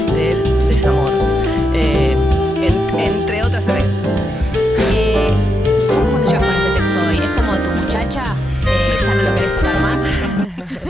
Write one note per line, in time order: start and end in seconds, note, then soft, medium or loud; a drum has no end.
0.00 0.12 E4 medium
0.07 0.44 A1 loud
0.07 0.29 D3 medium
0.07 0.30 G3 medium
0.07 0.30 C4 medium
0.07 0.30 F#4 medium
0.07 0.70 G4 medium
0.07 0.30 A4 medium
0.07 hi-hat pedal medium
0.07 ride medium
0.32 ride soft
0.45 0.81 B1 medium
0.45 hi-hat pedal medium
0.45 ride medium
0.58 snare soft
0.70 0.86 E4 medium
0.70 snare soft
0.82 1.05 C2 medium
0.82 1.18 G3 medium
0.82 1.19 C4 medium
0.82 1.47 G4 loud
0.82 1.19 B4 medium
0.82 1.19 D5 medium
0.82 1.19 F#5 medium
0.82 ride medium
1.07 muted upright bass stroke soft
1.07 ride medium
1.19 1.56 A1 medium
1.19 1.41 E3 medium
1.19 1.42 A3 medium
1.19 1.41 D4 medium
1.19 1.42 G4 medium
1.19 1.42 B4 medium
1.19 hi-hat pedal medium
1.44 1.96 E4 medium
1.44 ride medium
1.57 1.93 B1 loud
1.57 hi-hat pedal medium
1.82 snare medium
1.82 ride medium
1.93 2.30 C2 medium
1.93 2.50 E3 medium
1.93 2.50 A3 medium
1.93 2.50 D4 medium
1.93 2.51 G4 medium
1.93 2.55 G4 loud
1.93 2.51 B4 medium
1.93 ride medium
2.31 2.67 E2 medium
2.31 hi-hat pedal medium
2.31 ride medium
2.56 2.72 E4 medium
2.56 ride medium
2.68 3.04 A2 medium
2.68 3.31 G4 medium
2.68 hi-hat pedal medium
2.68 ride medium
2.92 3.04 E3 medium
2.92 3.04 A3 medium
2.92 3.05 D4 medium
2.92 3.05 G4 medium
2.92 3.05 B4 medium
3.05 3.41 E2 medium
3.05 ride medium
3.43 3.78 F#2 medium
3.43 ride medium
3.67 3.78 G3 medium
3.67 3.79 C4 medium
3.67 3.79 F#4 medium
3.67 3.79 B4 medium
3.67 3.79 D5 loud
3.67 snare medium
3.79 4.15 G2 medium
3.79 hi-hat pedal medium
3.79 ride medium
4.04 4.51 E3 medium
4.04 4.51 A3 medium
4.04 4.51 D4 medium
4.04 4.52 G4 medium
4.04 4.52 C5 medium
4.04 ride medium
4.15 4.29 E2 medium
4.15 ride medium
4.28 4.40 C2 medium
4.40 4.51 A1 medium
4.40 kick medium
4.52 4.89 B1 medium
4.52 4.80 A4 medium
4.52 hi-hat pedal medium
4.52 ride medium
4.77 4.89 F#3 medium
4.77 4.90 B3 medium
4.77 4.90 E4 medium
4.77 4.94 G4 medium
4.77 4.90 A4 medium
4.77 4.90 C5 medium
4.77 snare medium
4.77 ride medium
4.90 5.26 A1 loud
4.90 5.29 A4 medium
4.90 hi-hat pedal medium
4.90 ride medium
5.14 5.62 G#3 medium
5.14 5.62 D4 medium
5.14 5.62 F4 medium
5.14 5.62 G4 medium
5.14 5.63 D5 medium
5.14 ride medium
5.27 5.63 G1 medium
5.27 ride medium
5.64 6.01 B1 medium
5.64 5.92 A4 medium
5.64 hi-hat pedal medium
5.64 ride medium
5.78 snare soft
5.89 6.01 G#3 medium
5.89 6.01 D4 medium
5.89 6.01 F4 medium
5.89 6.01 G4 medium
5.89 6.05 G4 medium
5.89 6.01 B4 loud
5.89 snare medium
5.89 ride medium
6.01 6.38 D2 loud
6.01 6.33 B4 medium
6.01 mid tom medium
6.15 mid tom medium
6.26 6.74 G3 medium
6.26 6.74 C4 medium
6.26 6.74 F4 medium
6.26 6.74 A#4 medium
6.26 6.75 F5 medium
6.26 mid tom loud
6.39 6.75 C2 medium
6.39 6.81 G4 medium
6.39 6.81 A#4 loud
6.39 kick medium
6.39 crash medium
6.76 7.12 G2 medium
6.76 7.15 D#4 medium
6.76 7.15 G4 medium
6.76 hi-hat pedal medium
6.76 ride medium
6.89 snare soft
7.01 snare soft
7.01 ride soft
7.13 7.36 F2 medium
7.13 7.41 D4 medium
7.13 hi-hat pedal medium
7.13 ride medium
7.17 7.43 F4 medium
7.37 7.89 C4 medium
7.37 7.90 D#4 medium
7.37 muted upright bass stroke soft
7.37 kick medium
7.37 ride medium
7.51 7.87 D#2 medium
7.51 7.86 G3 medium
7.51 7.86 C4 medium
7.51 7.87 F4 medium
7.51 7.87 A#4 medium
7.51 7.88 D5 medium
7.75 snare soft
7.88 8.02 D2 medium
7.88 8.10 G3 medium
7.88 8.10 C4 medium
7.88 8.10 F4 medium
7.88 8.10 A#4 medium
7.88 8.10 D#5 medium
7.88 ride medium
8.00 8.13 C2 medium
8.13 8.25 A#1 medium
8.25 8.62 C2 medium
8.25 hi-hat pedal soft
8.25 ride medium
8.62 8.99 G1 medium
8.62 9.04 C5 medium
8.62 9.04 D#5 loud
8.62 ride medium
8.75 snare soft
8.87 snare soft
8.99 9.36 G#1 medium
8.99 9.38 G4 medium
8.99 9.38 C5 loud
8.99 hi-hat pedal medium
8.99 ride medium
9.23 9.35 G3 medium
9.23 9.36 C4 medium
9.23 9.36 F4 medium
9.23 9.36 A#4 medium
9.23 9.36 D5 medium
9.23 ride soft
9.36 9.73 A#1 medium
9.36 9.60 G4 medium
9.36 9.60 A#4 medium
9.36 hi-hat pedal medium
9.36 ride medium
9.61 10.08 D#4 medium
9.61 10.09 G4 medium
9.61 kick medium
9.61 ride soft
9.73 10.10 C2 medium
9.73 9.96 A#3 medium
9.73 9.96 D#4 medium
9.73 9.96 G#4 medium
9.73 9.96 D5 medium
9.73 9.97 F5 medium
9.73 ride medium
10.11 10.45 D2 medium
10.11 hi-hat pedal medium
10.24 high tom medium
10.36 high tom medium